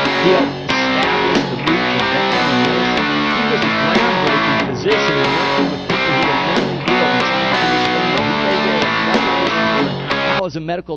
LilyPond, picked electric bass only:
\new Staff \with { instrumentName = "Picked electric bass" } { \clef bass \time 4/4 \key fis \minor \tempo 4 = 92 fis,,8 fis,,8 bis,,8 fis,,8 fis,,8 b,,8 bis,,8 b,,8~ | b,,8 d,4 a,,8 fis,,8 a,,8 fis,,8 cis,8 | fis,,8 fis,,8 bis,,8 fis,,8 fis,,8 b,,8 bis,,8 b,,8~ | b,,8 d,4 a,,8 fis,,8 a,,8 fis,,8 cis,8 | }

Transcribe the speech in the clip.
He helped establish the roots of veterinary medicine. He was a groundbreaking physician in working with people who were mentally ill and trying to understand who they were and what their issues were and how, as a medical